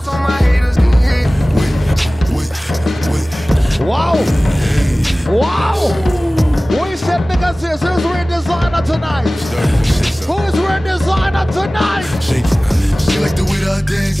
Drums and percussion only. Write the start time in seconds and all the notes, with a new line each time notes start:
0.13 floor tom
0.28 snare
0.45 floor tom
0.77 floor tom
0.92 kick, floor tom, mid tom
1.09 floor tom
1.25 floor tom, mid tom
1.41 floor tom
1.57 snare
1.74 floor tom
1.89 floor tom, mid tom
2.05 mid tom
2.21 kick, floor tom
2.69 floor tom
2.86 snare
3.01 floor tom
3.33 floor tom
3.49 kick, floor tom, mid tom
3.65 floor tom
3.81 floor tom, mid tom
3.97 floor tom
4.14 snare
4.29 floor tom
4.45 floor tom, mid tom
4.61 mid tom
4.78 kick, floor tom
5.10 kick
5.26 floor tom
5.41 snare
5.58 floor tom
5.89 floor tom
6.05 kick, floor tom, mid tom
6.37 floor tom, mid tom
6.53 floor tom
6.70 snare
7.02 mid tom
7.18 floor tom
7.34 kick, floor tom
7.82 floor tom
7.97 snare
8.14 floor tom
8.46 floor tom
8.62 kick, floor tom, mid tom
8.77 floor tom
8.93 floor tom, mid tom
9.10 floor tom
9.26 snare
9.42 floor tom
9.58 floor tom, mid tom
9.74 mid tom
9.90 kick, floor tom
10.38 floor tom
10.54 snare
10.69 floor tom
11.00 floor tom
11.17 kick, floor tom, mid tom
11.34 floor tom
11.49 floor tom, mid tom
11.65 floor tom
11.80 snare
11.96 floor tom
12.12 floor tom, mid tom
12.28 mid tom
12.44 kick, floor tom
12.92 floor tom
13.08 snare
13.24 floor tom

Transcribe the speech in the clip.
So my haters can hit. Wait, wait, wait. Wow. Wow. We said because this who's red designer tonight? We started to shake something. Who is red designer tonight? Shake it. She like the way that I dance.